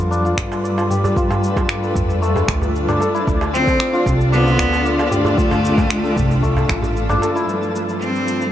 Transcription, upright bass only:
Already playing: F2
0.38 G2
1.96 F2
2.48 D2
3.27 D2
4.06 C2
4.59 D2
6.17 C2
6.69 A1

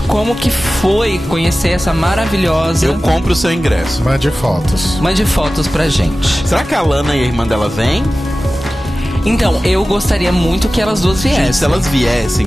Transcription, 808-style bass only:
0.05 C#2
0.45 C#2
1.24 E3
1.44 C#2
1.65 C#2
1.84 B1
1.95 C#2
2.05 C#2
2.35 B1
2.45 E2
2.75 C#2
3.05 B1
3.25 B1
3.65 B1
4.35 D#3
4.65 F#1
4.85 F#1
5.25 F#1
5.65 F#1
5.95 F#1
6.25 C#2
6.45 C#2
6.85 C#2
7.65 E3
7.85 C#2
8.05 C#2
8.25 B1
8.35 C#2
8.45 C#2
8.75 B1
8.85 E2
9.15 C#2
9.45 B1
9.65 B1
10.05 B1
10.75 D#3
11.05 F#1
11.25 F#1
11.65 F#1
12.05 F#1
12.35 F#1

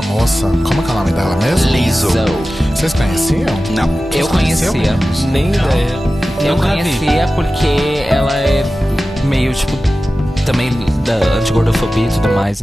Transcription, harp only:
Already playing: D3 A3 B3 F#4
0.20 E2
0.89 D4
1.24 G4
1.57 G3 D4 G4
2.27 D4
2.96 E2
3.64 D4
3.98 G4
4.33 G3 D4 G4
5.02 D4
5.70 G2
6.40 D4
6.74 G4
7.09 B3 D4 G4
7.78 D4
8.47 G2
9.16 D4
9.51 G4
9.85 B3 D4 G4
10.54 D4
11.23 A2
11.92 C#4
12.26 F#4

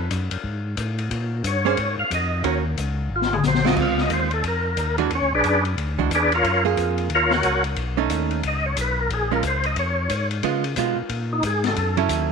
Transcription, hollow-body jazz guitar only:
1.65 A#3 C#4 G#4 C5
2.44 D#3 C#4 F#4 A#4
3.65 G#3 C4 F4
3.78 G#3 C4 F4
4.98 E3 G#3 D4 F#4
5.99 E3 G#3 D4 F#4
6.65 A#3 F4 G#4
7.97 A3 C#4 D#4
9.31 G#3 C#4 F4
10.44 G#3 B3 F4
10.78 G#3 B3 F4
11.97 F#3 C#4 E4 A4

